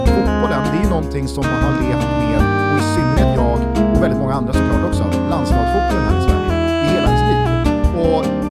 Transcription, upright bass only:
0.06 D2
0.25 D2
0.83 C#2
1.42 C#2
1.61 C2
1.80 C2
2.39 G2
2.97 C2
3.16 C2
3.36 C2
3.95 G#1
4.53 E2
4.72 F2
4.92 F2
5.50 C2
6.09 F2
6.28 E2
6.47 E2
7.06 B1
7.64 D2
7.83 D#2
8.03 D#2

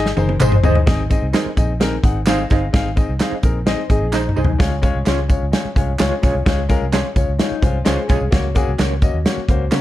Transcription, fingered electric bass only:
Already playing: G#1
0.17 F#1
0.41 G#1
0.64 G1
0.87 G#1
1.22 C2
1.46 muted fingered electric bass stroke
1.57 A#1
2.03 G#1
2.51 G1
2.74 G#1
3.09 C2
3.32 muted fingered electric bass stroke
3.43 A#1
3.90 G#1
4.02 A#1
4.37 C2
4.60 C#2
4.95 C2
5.07 C#2
5.42 C#2
5.65 muted fingered electric bass stroke
5.76 C2
6.00 C#2
6.23 B1
6.35 C2
6.46 C#2
6.82 C2
7.16 C#2
7.28 C#2
7.51 muted fingered electric bass stroke
7.62 C2
7.86 C#2
8.10 B1
8.21 C2
8.32 C#2
8.68 C2
8.79 C#2
9.14 D#2
9.37 muted fingered electric bass stroke
9.48 C#2
9.72 C#3

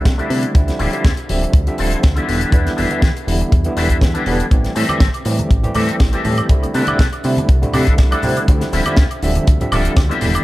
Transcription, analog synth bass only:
0.05 C2
0.30 C3
0.55 D2
0.80 D1
1.05 D2
1.30 D1
1.53 D2
1.79 D1
2.04 D2
2.29 E1
2.53 E2
2.78 E1
2.91 E2
3.02 E2
3.28 E1
3.52 E2
3.77 E1
3.90 E2
4.01 E2
4.26 E1
4.51 A1
4.76 A2
5.01 A1
5.26 A2
5.51 A1
5.75 A2
6.00 A1
6.25 A2
6.49 C2
6.75 C3
6.88 C2
6.99 C2
7.25 C3
7.49 C2
7.74 C3
7.88 C2
7.99 C2
8.24 C3
8.48 D2
8.73 D1
8.97 D2
9.23 D1
9.48 D2
9.72 D1
9.97 D2
10.22 E1

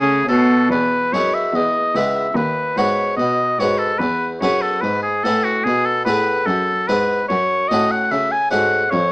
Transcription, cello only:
Already playing: C#3
0.27 B2
0.69 E2
1.12 F#2
1.53 E2
1.95 C#2
2.35 D#2
2.76 G#2
3.17 B2
3.58 G#2
4.00 E2
4.41 F#2
4.82 G#2
5.23 A2
5.65 B2
6.06 A2
6.46 F#2
6.88 G#2
7.30 F#2
7.71 A2
8.11 C#3
8.52 G#2
8.93 F2

